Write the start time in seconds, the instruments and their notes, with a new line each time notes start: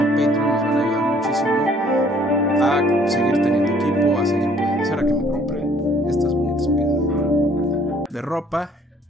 Already playing: analog synth pad A2 A3 D4 E4
0.00 clean electric guitar D4
0.30 clean electric guitar E4
0.62 clean electric guitar D4
0.83 clean electric guitar E4
1.24 clean electric guitar G4
1.45 clean electric guitar A4
1.66 analog synth pad G2 G3 A#3, clean electric guitar G4
1.87 clean electric guitar C4
2.29 clean electric guitar D4
2.49 clean electric guitar D4
2.70 clean electric guitar F4
3.12 clean electric guitar F4
3.33 clean electric guitar D4
3.64 clean electric guitar E4
3.95 clean electric guitar D4
4.16 clean electric guitar F4
4.58 clean electric guitar G4
4.79 clean electric guitar A4
4.99 analog synth pad D2 D3 F3 C4, clean electric guitar D4
5.20 clean electric guitar C4
5.62 clean electric guitar D4
5.83 clean electric guitar D4
6.04 clean electric guitar F4
6.45 clean electric guitar F4
6.66 clean electric guitar D4
6.97 clean electric guitar E4
7.29 clean electric guitar D4
7.50 clean electric guitar F4
7.91 clean electric guitar G4